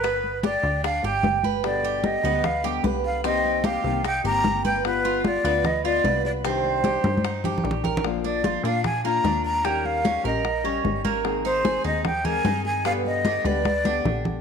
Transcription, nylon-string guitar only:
X:1
M:4/4
L:1/8
Q:1/4=150
K:Gphr
V:1 name="Nylon-string guitar"
z8 | [=B,,D,G,=B,G]2 [D,G,B,G] [D,G,B,G] z [D,G,B,G] [D,G,B,G]2 | [C,E,B,CG]2 [E,B,CG] [E,B,CG] z [E,B,CG] [E,B,CG]2 | [G,=B,F]2 [G,B,F] [B,F] z [B,F] [G,B,]2 |
[C,E,G,DG]2 [E,G,DG] [E,G,DG] z [E,G,DG] [E,G,DG]2 | [F,B,DF]2 [F,B,DF] [B,DF] z [B,DF] [F,B,DF]2 | [E,G,_DG]2 [E,G,DG] [G,DG] z [G,DG] [E,G,DG]2 | [E,A,CA]2 [E,A,CA] [A,CA] z [A,CA] [E,CA]2 |
[=B,,D,G,=B,G]2 [D,G,B,G] [D,G,B,G] z [D,G,B,G] [D,G,B,G]2 |]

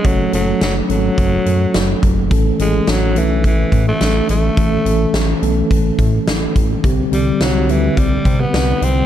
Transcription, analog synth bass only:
X:1
M:4/4
L:1/8
Q:1/4=106
K:F#m
V:1 name="Analog synth bass" clef=bass
F,,, F,,, F,,, G,,, F,,, F,, F,,, F,,, | A,,, A,,, A,,, B,,, A,,, A,, A,,, A,,, | A,,, A,,, A,,, B,,, A,,, A,, A,,, A,,, | =C,, C,, C,, D,, C,, =C, C,, C,, |]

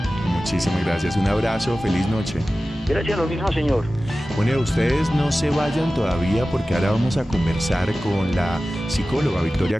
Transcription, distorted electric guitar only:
X:1
M:4/4
L:1/8
Q:"Swing" 1/4=99
K:A
V:1 name="Distorted electric guitar" clef=bass
A,, A,, ^D, A,, A,, A,, =C, A,, | A,, ^D,2 =C, A,, =D, A,, E, | E,, E,, ^A,, E,, E,, E,, =G,, E,, | E,, ^A,,2 =A,,2 E,, D, B,, |]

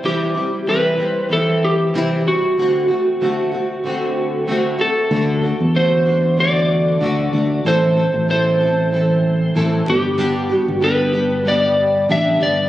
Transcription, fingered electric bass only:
X:1
M:4/4
L:1/16
Q:"Swing 16ths" 1/4=95
K:Dmix
V:1 name="Fingered electric bass" clef=bass
z16 | z16 | D,,3 E,,8- E,, D,,2 D,,2 | A,,,3 A,,,8- A,,, A,,,2 G,,,2- |
G,,,3 G,,,8- G,,, A,,,2 G,,,2 |]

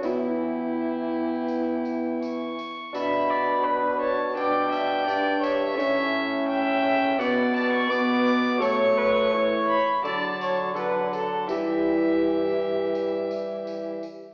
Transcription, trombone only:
X:1
M:4/4
L:1/8
Q:1/4=84
K:Edor
V:1 name="Trombone"
B,6- B, z | D4 D4 | C4 B,2 B,2 | A,3 z F,2 F,2 |
G,6- G, z |]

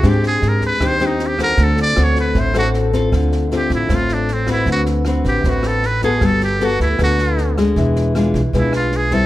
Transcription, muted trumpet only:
X:1
M:4/4
L:1/8
Q:1/4=155
K:Dphr
V:1 name="Muted trumpet"
G _A B =B c E G _B | A d ^c =B =c ^F z2 | [K:Gdor] z2 G E F D C E | ^F z2 G F A =B ^G |
A G ^F E F3 z | z4 E F ^G A |]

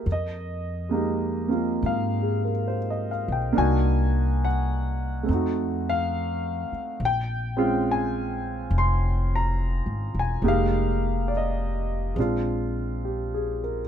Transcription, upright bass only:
X:1
M:4/4
L:1/8
Q:"Swing" 1/4=69
K:Fm
V:1 name="Upright bass" clef=bass
F,,4 A,,3 =B,,, | C,,4 F,,3 z | B,,,4 F,,,2- (3F,,, A,,, =E,,, | F,,,4 B,,,4 |]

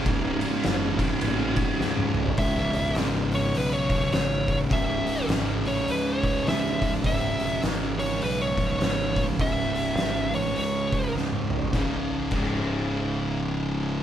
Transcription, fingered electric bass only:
X:1
M:4/4
L:1/8
Q:"Swing" 1/4=103
K:C#m
V:1 name="Fingered electric bass" clef=bass
C,,,2 F,,,2 A,,,2 C,, C,, | C,,, E,,, G,,,2 B,,,2 G,,, A,,, | C,,,2 G,,, A,,, C,,2 C,,2 | C,,, E,,, G,,,2 B,,,2 G,,, A,,, |
C,,,2 G,,, A,,, C,,2 C,,2 | C,,, z C,,,6 |]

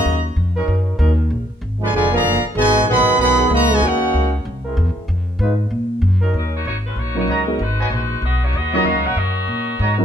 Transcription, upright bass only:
X:1
M:4/4
L:1/8
Q:"Swing" 1/4=191
K:Abdor
V:1 name="Upright bass" clef=bass
E,,2 F,,2 G,,2 E,,2 | B,,, z A,,,2 F,,,2 G,,, z | A,,,2 (3B,,, A,,, G,,, C,,2 D,,2 | E,,2 D,,2 =C,,2 =E,, z |
F,,2 A,,2 B,,2 G,,2 | E,,2 A,,,2 B,,,2 D,,2 | A,,,2 B,,,2 C,,2 E,,2 | (3E,, D,, B,,, G,,2 B,,2 A,,2 |]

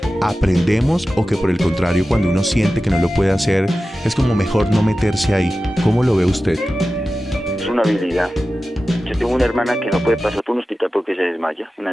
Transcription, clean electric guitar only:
X:1
M:4/4
L:1/8
Q:"Swing 16ths" 1/4=115
K:Gm
V:1 name="Clean electric guitar"
B3 z c B ^c d | d2 d f4- f- | f z6 z | z d3 d c2 B- |
B3 z c d d e |]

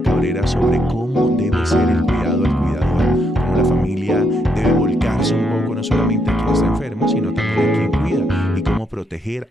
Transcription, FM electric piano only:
X:1
M:4/4
L:1/16
Q:1/4=82
K:Emix
V:1 name="FM electric piano"
[E,A,B,DF]3 [E,A,B,DF] z2 [E,A,B,DF]2 z [E,A,B,DF]2 z [E,A,B,DF]4 | [E,A,B,DF]3 [E,A,B,DF] z2 [E,A,B,DF]2 z [E,A,B,DF]2 z [E,A,B,CG]4 | [E,A,B,CG]3 [E,A,B,CG] z2 [E,A,B,CG]2 z [E,A,B,CG]2 z [E,A,B,CG]4 |]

